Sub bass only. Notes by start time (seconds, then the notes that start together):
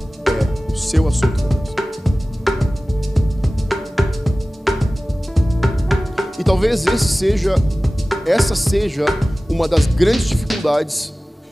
0.28 D#1
0.68 F1
0.96 A#1
1.38 G1
2.06 D#1
2.48 D#1
2.89 G1
3.16 G#1
3.58 F1
3.99 D#1
4.68 D#1
5.09 F1
5.36 A#1
5.78 G1
6.46 D#1
6.88 D#1
7.29 G1
7.57 G#1
7.98 F1
8.39 D#1
9.08 D#1
9.49 F1
9.77 A#1
10.18 G1